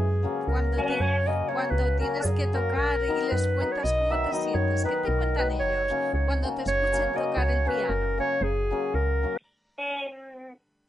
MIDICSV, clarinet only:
0, 0, Header, 1, 2, 480
1, 0, Start_track
1, 0, Key_signature, 6, "major"
1, 0, Tempo, 513699
1, 2595, Time_signature, 11, 3, 24, 8
1, 8762, End_track
2, 0, Start_track
2, 0, Title_t, "Clarinet"
2, 0, Program_c, 0, 71
2, 0, Note_on_c, 0, 68, 75
2, 451, Note_on_c, 0, 70, 70
2, 465, Note_off_c, 0, 68, 0
2, 833, Note_on_c, 0, 71, 77
2, 847, Note_off_c, 0, 70, 0
2, 945, Note_on_c, 0, 73, 90
2, 959, Note_off_c, 0, 71, 0
2, 1188, Note_on_c, 0, 75, 80
2, 1202, Note_off_c, 0, 73, 0
2, 1387, Note_on_c, 0, 73, 77
2, 1401, Note_off_c, 0, 75, 0
2, 1589, Note_on_c, 0, 71, 90
2, 1603, Note_off_c, 0, 73, 0
2, 1858, Note_off_c, 0, 71, 0
2, 1864, Note_on_c, 0, 70, 67
2, 2088, Note_on_c, 0, 68, 75
2, 2102, Note_off_c, 0, 70, 0
2, 2379, Note_on_c, 0, 70, 80
2, 2393, Note_off_c, 0, 68, 0
2, 2570, Note_off_c, 0, 70, 0
2, 2575, Note_on_c, 0, 70, 85
2, 3095, Note_on_c, 0, 71, 85
2, 3109, Note_off_c, 0, 70, 0
2, 3473, Note_on_c, 0, 73, 86
2, 3487, Note_off_c, 0, 71, 0
2, 3585, Note_on_c, 0, 75, 100
2, 3599, Note_off_c, 0, 73, 0
2, 3843, Note_on_c, 0, 76, 89
2, 3857, Note_off_c, 0, 75, 0
2, 4040, Note_on_c, 0, 75, 82
2, 4054, Note_off_c, 0, 76, 0
2, 4247, Note_on_c, 0, 73, 93
2, 4261, Note_off_c, 0, 75, 0
2, 4521, Note_off_c, 0, 73, 0
2, 4527, Note_on_c, 0, 71, 83
2, 4731, Note_on_c, 0, 70, 88
2, 4745, Note_off_c, 0, 71, 0
2, 5017, Note_off_c, 0, 70, 0
2, 5029, Note_on_c, 0, 71, 85
2, 5123, Note_off_c, 0, 71, 0
2, 5231, Note_on_c, 0, 73, 94
2, 5692, Note_off_c, 0, 73, 0
2, 5737, Note_on_c, 0, 73, 69
2, 5994, Note_off_c, 0, 73, 0
2, 6241, Note_on_c, 0, 73, 103
2, 6697, Note_on_c, 0, 75, 84
2, 6711, Note_off_c, 0, 73, 0
2, 6893, Note_on_c, 0, 73, 97
2, 6907, Note_off_c, 0, 75, 0
2, 7178, Note_on_c, 0, 71, 87
2, 7192, Note_off_c, 0, 73, 0
2, 7373, Note_on_c, 0, 70, 86
2, 7387, Note_off_c, 0, 71, 0
2, 7652, Note_off_c, 0, 70, 0
2, 7662, Note_on_c, 0, 73, 95
2, 7878, Note_on_c, 0, 68, 88
2, 7892, Note_off_c, 0, 73, 0
2, 8361, Note_on_c, 0, 70, 95
2, 8375, Note_off_c, 0, 68, 0
2, 8762, Note_off_c, 0, 70, 0
2, 8762, End_track
0, 0, End_of_file